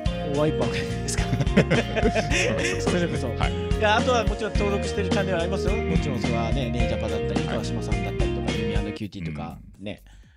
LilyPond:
<<
  \new Staff \with { instrumentName = "Soft synth lead" } { \time 4/4 \key bes \dorian \tempo 4 = 107 c''8 bes'4~ bes'16 aes'16 g'8 f'8 f''4 | des''8 bes'4 aes'8 aes'4 des''4 | c''8 bes'4~ bes'16 aes'16 g'8 f'8 ees''4 | c''8 bes'4~ bes'16 aes'16 g'8 f'8 bes'4 | }
  \new Staff \with { instrumentName = "Clean electric guitar" } { \time 4/4 \key bes \dorian <aes f'>8 <bes g'>8 <bes g'>4 <aes f'>8 <bes g'>8 <aes f'>4 | <aes f'>8 <des' bes'>8 <des' aes'>4 <des' aes'>8 <des' bes'>8 <des' bes'>4 | <bes f'>8 <bes g'>8 <bes g'>4 <bes f'>8 <bes g'>8 <bes f'>4 | <bes f'>8 <bes g'>8 <bes g'>4 <bes f'>8 <bes g'>8 <ees' bes'>4 | }
  \new Staff \with { instrumentName = "Steel-string acoustic guitar" } { \time 4/4 \key bes \dorian <bes, f aes des' f'>8 <aes des' f'>8 <bes, f aes des' f'>8 <aes des' f'>8 <f aes des' f'>8 <aes des' f'>8 <bes, f aes des' f'>8 <aes des' f'>8 | <bes, f aes des' f'>8 <aes des' f'>8 <bes, f aes des' f'>8 <aes des' f'>8 <f aes des' f'>8 <aes des' f'>8 <bes, f aes des' f'>8 <aes des' f'>8 | <ees g bes ees' f'>8 <bes ees' f'>8 <ees g bes ees' f'>8 <bes ees' f'>8 <g bes ees' f'>8 <bes ees' f'>8 <ees g bes ees' f'>8 <bes ees' f'>8 | <ees g bes ees' f'>8 <bes ees' f'>8 <ees g bes ees' f'>8 <bes ees' f'>8 <g bes ees' f'>8 <bes ees' f'>8 <ees g bes ees' f'>8 <bes ees' f'>8 | }
  \new Staff \with { instrumentName = "Fingered electric bass" } { \clef bass \time 4/4 \key bes \dorian bes,,8. c,8. bes,,8 bes,,8 des,8 bes,,8 aes,,8 | bes,,8. g,,8. f,,8 f,8 f,4 r8 | ees,8. f,8. ees,8 ees,8 g,8 ees,8 des,8 | ees,8. c,8. bes,,8 bes,,8 c,4 r8 | }
  \new DrumStaff \with { instrumentName = "Drums" } \drummode { \time 4/4 <hh bd>8 hh8 <hh sn>8 hh8 <hh bd>8 <hh bd>8 <hh sn>8 <hh bd>8 | <hh bd>8 hh8 <hh sn>8 hh8 <hh bd>8 <hh bd sn>8 <hh sn>8 <hho bd>8 | <hh bd>8 hh8 <hh sn>8 hh8 <hh bd>8 <hh bd sn>8 <hh sn>8 <hh bd>8 | <hh bd>8 hh8 <hh sn>8 hh8 <hh bd>8 <hh bd sn>8 <hh sn>8 <hh bd>8 | }
>>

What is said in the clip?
ワイパーくらいですか？それこそ、はい、いやあとはもちろん登録してるチャンネルありますよ。もちろんそれはね、ネイジャパだったり川島さんだったりとか、ユミキューティーとか、ね